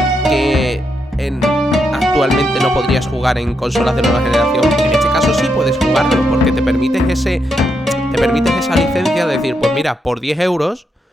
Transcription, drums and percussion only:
0.54 frame drum medium
1.42 frame drum medium
1.72 frame drum medium
2.30 frame drum medium
2.89 frame drum medium
3.77 frame drum medium
4.06 frame drum medium
4.65 frame drum medium
5.23 frame drum medium
6.12 frame drum medium
6.41 frame drum medium
7.00 frame drum medium
7.59 frame drum medium
8.46 frame drum medium
8.75 frame drum medium
9.34 frame drum medium

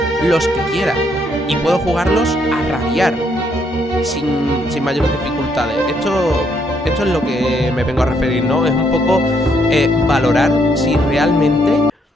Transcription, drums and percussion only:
2.05 taiko medium
5.00 taiko medium
6.30 taiko medium
6.85 taiko medium
7.23 taiko high medium
7.41 taiko high medium
7.60 taiko mid medium
7.78 taiko low medium
7.97 taiko medium
9.46 taiko medium
10.02 taiko medium
10.95 taiko medium

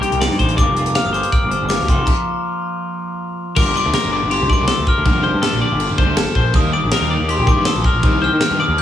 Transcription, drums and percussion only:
0.03 closed hi-hat medium
0.12 closed hi-hat medium
0.21 snare loud
0.21 closed hi-hat medium
0.31 snare soft
0.39 kick medium
0.39 closed hi-hat medium
0.49 closed hi-hat medium
0.58 kick loud
0.58 closed hi-hat medium
0.77 closed hi-hat medium
0.86 closed hi-hat medium
0.95 snare loud
0.95 closed hi-hat medium
1.14 closed hi-hat medium
1.23 closed hi-hat medium
1.32 kick loud
1.32 closed hi-hat medium
1.51 closed hi-hat medium
1.70 snare loud
1.70 closed hi-hat medium
1.80 snare soft
1.88 kick loud
1.88 closed hi-hat medium
2.07 kick loud
2.07 crash medium
3.56 kick loud
3.56 crash loud
3.56 crash medium
3.93 snare loud
3.93 crash medium
4.31 crash medium
4.50 kick medium
4.67 snare loud
4.67 crash medium
4.87 kick medium
5.06 kick loud
5.06 crash medium
5.43 snare loud
5.43 crash medium
5.80 crash medium
5.98 kick medium
6.17 snare loud
6.17 crash medium
6.35 kick medium
6.54 kick loud
6.54 crash medium
6.91 snare loud
6.91 crash medium
7.29 crash medium
7.47 kick loud
7.65 snare loud
7.65 crash medium
7.84 kick medium
8.03 kick loud
8.03 crash medium
8.41 snare loud
8.41 crash medium
8.78 crash medium

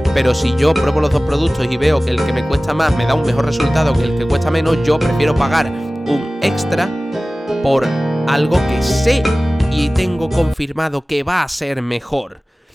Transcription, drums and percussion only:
0.05 kick loud
0.05 shaker medium
0.40 shaker soft
0.58 shaker soft
0.76 cross-stick loud
0.76 shaker medium
1.11 kick medium
1.11 shaker medium
1.29 cross-stick soft
1.29 shaker soft
1.47 kick medium
1.47 shaker medium
1.83 shaker soft
2.01 shaker soft
2.18 cross-stick medium
2.18 shaker medium
2.53 kick medium
2.53 shaker soft
2.89 kick loud
2.89 shaker medium
3.24 shaker soft
3.60 cross-stick loud
3.60 shaker medium
3.95 kick medium
3.95 shaker medium
4.30 kick medium
4.30 shaker medium
4.66 shaker soft
5.01 cross-stick medium
5.01 shaker medium
5.36 kick medium
5.36 shaker soft
5.54 shaker soft
8.54 kick loud
8.54 shaker medium
8.90 shaker soft
9.25 cross-stick loud
9.25 shaker medium
9.60 kick loud
9.60 shaker medium
9.78 cross-stick soft
9.78 shaker soft
9.96 kick medium
9.96 shaker medium
10.32 shaker medium

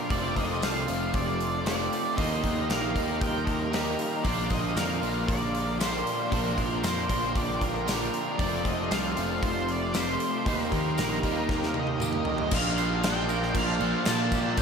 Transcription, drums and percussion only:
0.10 kick loud
0.10 open hi-hat medium
0.36 kick medium
0.36 open hi-hat soft
0.62 snare loud
0.62 open hi-hat medium
0.88 open hi-hat medium
1.14 kick loud
1.14 open hi-hat medium
1.40 open hi-hat medium
1.66 snare loud
1.66 open hi-hat medium
1.93 open hi-hat medium
2.18 kick loud
2.18 open hi-hat medium
2.43 kick medium
2.43 open hi-hat medium
2.70 snare loud
2.70 open hi-hat medium
2.96 kick medium
2.96 open hi-hat medium
3.21 kick loud
3.21 open hi-hat medium
3.47 kick medium
3.47 open hi-hat soft
3.73 snare loud
3.73 open hi-hat medium
3.99 open hi-hat medium
4.25 kick loud
4.25 open hi-hat medium
4.50 kick medium
4.50 open hi-hat medium
4.77 snare loud
4.77 open hi-hat medium
4.77 tambourine loud
5.03 open hi-hat medium
5.28 kick loud
5.28 open hi-hat medium
5.55 open hi-hat medium
5.80 snare loud
5.80 open hi-hat medium
5.80 tambourine loud
6.07 open hi-hat medium
6.32 kick loud
6.32 open hi-hat medium
6.58 kick medium
6.58 open hi-hat medium
6.83 snare loud
6.83 open hi-hat medium
6.83 tambourine loud
7.09 kick medium
7.09 open hi-hat medium
7.36 kick loud
7.36 open hi-hat medium
7.61 kick medium
7.61 open hi-hat medium
7.88 snare loud
7.88 open hi-hat medium
7.88 tambourine loud
8.14 open hi-hat medium
8.39 kick loud
8.39 open hi-hat medium
8.65 kick medium
8.65 open hi-hat medium
8.91 snare loud
8.91 open hi-hat medium
8.91 tambourine loud
9.17 open hi-hat medium
9.43 kick loud
9.43 open hi-hat medium
9.68 open hi-hat medium
9.94 snare loud
9.94 open hi-hat medium
9.94 tambourine loud
10.20 open hi-hat medium
10.46 kick loud
10.46 open hi-hat medium
10.72 kick medium
10.72 open hi-hat medium
10.98 snare loud
10.98 open hi-hat medium
10.98 tambourine loud
11.23 kick medium
11.23 open hi-hat medium
11.49 kick loud
11.49 snare medium
11.63 snare medium
11.74 high tom medium
11.87 high tom medium
12.00 mid tom medium
12.00 tambourine loud
12.13 mid tom medium
12.25 floor tom medium
12.38 floor tom medium
12.51 kick loud
12.51 crash loud
12.51 tambourine medium
12.51 crash medium
12.78 tambourine medium
12.78 crash medium
13.03 snare loud
13.03 tambourine medium
13.03 crash medium
13.29 tambourine medium
13.29 crash medium
13.43 snare soft
13.55 kick medium
13.55 tambourine soft
13.55 crash medium
13.80 crash medium
14.05 snare loud
14.05 tambourine loud
14.05 crash medium
14.32 kick medium
14.32 tambourine medium
14.32 crash medium
14.57 kick loud
14.57 tambourine medium
14.57 crash medium

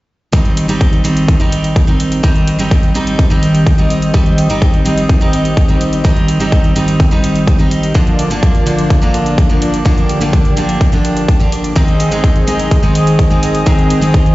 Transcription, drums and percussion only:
0.33 kick loud
0.33 closed hi-hat medium
0.45 closed hi-hat soft
0.57 closed hi-hat medium
0.69 closed hi-hat medium
0.81 kick loud
0.81 closed hi-hat soft
0.93 closed hi-hat soft
1.05 closed hi-hat medium
1.17 closed hi-hat medium
1.28 kick loud
1.28 closed hi-hat soft
1.40 closed hi-hat soft
1.52 closed hi-hat medium
1.64 closed hi-hat soft
1.76 kick loud
1.76 closed hi-hat medium
1.88 closed hi-hat soft
2.00 closed hi-hat medium
2.12 closed hi-hat medium
2.24 kick loud
2.24 closed hi-hat medium
2.36 closed hi-hat soft
2.47 closed hi-hat medium
2.59 closed hi-hat medium
2.71 kick loud
2.71 closed hi-hat soft
2.83 closed hi-hat soft
2.95 closed hi-hat medium
3.07 closed hi-hat soft
3.19 kick loud
3.19 closed hi-hat soft
3.31 closed hi-hat soft
3.43 closed hi-hat medium
3.55 closed hi-hat soft
3.67 kick loud
3.67 closed hi-hat medium
3.78 closed hi-hat soft
3.90 closed hi-hat medium
4.02 closed hi-hat soft
4.14 kick loud
4.14 closed hi-hat soft
4.26 closed hi-hat soft
4.38 closed hi-hat medium
4.50 closed hi-hat soft
4.62 kick loud
4.62 closed hi-hat soft
4.74 closed hi-hat soft
4.86 closed hi-hat medium
4.98 closed hi-hat soft
5.09 kick loud
5.09 closed hi-hat soft
5.21 closed hi-hat soft
5.33 closed hi-hat medium
5.45 closed hi-hat soft
5.57 kick loud
5.57 closed hi-hat soft
5.69 closed hi-hat soft
5.81 closed hi-hat medium
5.93 closed hi-hat soft
6.05 kick loud
6.05 closed hi-hat soft
6.17 closed hi-hat soft
6.28 closed hi-hat medium
6.40 closed hi-hat soft
6.52 kick loud
6.52 closed hi-hat soft
6.64 closed hi-hat soft
6.76 closed hi-hat medium
6.88 closed hi-hat soft
7.00 kick loud
7.00 closed hi-hat soft
7.12 closed hi-hat soft
7.24 closed hi-hat medium
7.36 closed hi-hat soft
7.47 kick loud
7.47 closed hi-hat soft
7.59 closed hi-hat soft
7.71 closed hi-hat medium
7.83 closed hi-hat soft
7.95 kick loud
7.95 closed hi-hat soft
8.07 closed hi-hat soft
8.19 closed hi-hat medium
8.31 closed hi-hat soft
8.43 kick loud
8.43 closed hi-hat soft
8.55 closed hi-hat soft
8.67 closed hi-hat medium
8.79 closed hi-hat soft
8.90 kick loud
8.90 closed hi-hat soft
9.02 closed hi-hat soft
9.14 closed hi-hat medium
9.26 closed hi-hat soft
9.38 kick loud
9.38 closed hi-hat soft
9.50 closed hi-hat soft
9.62 closed hi-hat medium
9.74 closed hi-hat soft
9.86 kick loud
9.86 closed hi-hat soft
9.98 closed hi-hat soft
10.09 closed hi-hat medium
10.21 closed hi-hat medium
10.33 kick loud
10.33 closed hi-hat soft
10.45 closed hi-hat soft
10.57 closed hi-hat medium
10.69 closed hi-hat medium
10.81 kick loud
10.81 closed hi-hat soft
10.93 closed hi-hat soft
11.05 closed hi-hat medium
11.17 closed hi-hat soft
11.28 kick loud
11.28 closed hi-hat soft
11.40 closed hi-hat soft
11.52 closed hi-hat medium
11.64 closed hi-hat medium
11.76 kick loud
11.76 closed hi-hat medium
11.88 closed hi-hat soft
12.00 closed hi-hat medium
12.12 closed hi-hat medium
12.24 kick loud
12.24 closed hi-hat medium
12.36 closed hi-hat soft
12.48 closed hi-hat medium
12.59 closed hi-hat medium
12.71 kick loud
12.71 closed hi-hat medium
12.83 closed hi-hat soft
12.95 closed hi-hat medium
13.07 closed hi-hat soft
13.19 kick loud
13.19 closed hi-hat medium
13.31 closed hi-hat soft
13.43 closed hi-hat medium
13.55 closed hi-hat medium
13.67 kick loud
13.67 closed hi-hat medium
13.79 closed hi-hat soft
13.90 closed hi-hat medium
14.02 closed hi-hat medium
14.14 kick loud
14.14 closed hi-hat soft
14.26 closed hi-hat soft

